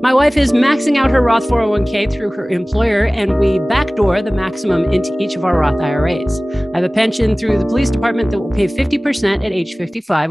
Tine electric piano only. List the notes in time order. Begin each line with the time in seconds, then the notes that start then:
Already playing: A#3 D4 F4 A4 D5
0.48 A#3 D4 F4 A4 D5
1.03 C4 D#4 G4 A#4 D#5
3.28 C4 D#4 G4 A#4 D#5
4.68 C4 D#4 G4 A#4 D#5
5.52 C4 F4 G4 A4 D#5
7.48 A#3 D4 F4 A4 D5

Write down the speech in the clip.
My wife is maxing out her Roth 401k through her employer, and we backdoor the maximum into each of our Roth IRAs. I have a pension through the police department that will pay 50% at age 55,